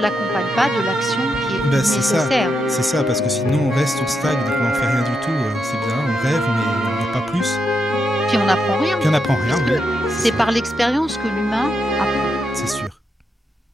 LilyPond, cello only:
\new Staff \with { instrumentName = "Cello" } { \clef bass \time 7/8 \key bes \dorian \tempo 4 = 114 bes,2.~ bes,8 | c2~ c8 aes,4 | \key des \major des2.~ des8 | bes,2.~ bes,8 |
aes,2.~ aes,8 | ees,2.~ ees,8 | des,2.~ des,8 | }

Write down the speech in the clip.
l'accompagne pas de l'action qui est bah, nécessaire. C'est ça, parce que sinon on reste, on stagne, donc on fait rien du tout. Euh, c'est bien, on rêve, mais il n'y a pas plus. Puis on n'apprend rien. Puis on n'apprend rien, oui. C'est par l'expérience que l'humain apprend. C'est sûr.